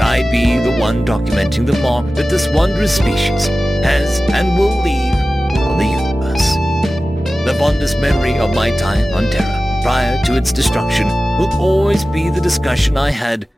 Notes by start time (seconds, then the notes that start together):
Already playing: D3 F3 A3 C4 D4 G4 A4
0.02 B1 E5, kick, closed hi-hat
0.41 A#2 A#3 A4, kick, closed hi-hat
0.46 A#1 D4 A4
0.50 C5
0.87 closed hi-hat
1.30 D2 D5, closed hi-hat
1.72 D5, snare, closed hi-hat
2.15 D5, closed hi-hat
2.57 G#1, kick, closed hi-hat
2.97 G3 D4, kick, closed hi-hat
3.01 G1 F3 B3 F4 G4 A4 F5
3.06 B4
3.43 D5, closed hi-hat
3.85 B1, kick, closed hi-hat
4.28 G5, snare, closed hi-hat
4.71 closed hi-hat
5.13 C#2, kick, closed hi-hat
5.50 C3 G#5
5.55 C2 D3 G3 A#3 E4 A4 A5, kick, closed hi-hat
5.60 A#4 D5
5.98 G5, closed hi-hat
6.35 G#5
6.40 E2 A5, kick, closed hi-hat
6.83 D5, snare, closed hi-hat
7.26 D5, closed hi-hat
7.68 F#1, kick, closed hi-hat
8.08 F1 F3 A3 F4 G4 F5, kick, closed hi-hat
8.12 G4 A4
8.17 D5
8.54 D5, closed hi-hat
8.96 G1, kick, closed hi-hat
9.17 C5
9.39 G5, snare, closed hi-hat
9.82 closed hi-hat
10.23 B1 F5, kick, closed hi-hat
10.63 A#1 A#3 F4 A4 A5, kick, closed hi-hat
10.67 A4 C5
10.72 D5
11.09 closed hi-hat
11.51 D2, closed hi-hat
11.94 snare, closed hi-hat
12.36 closed hi-hat
12.79 G#1, kick, closed hi-hat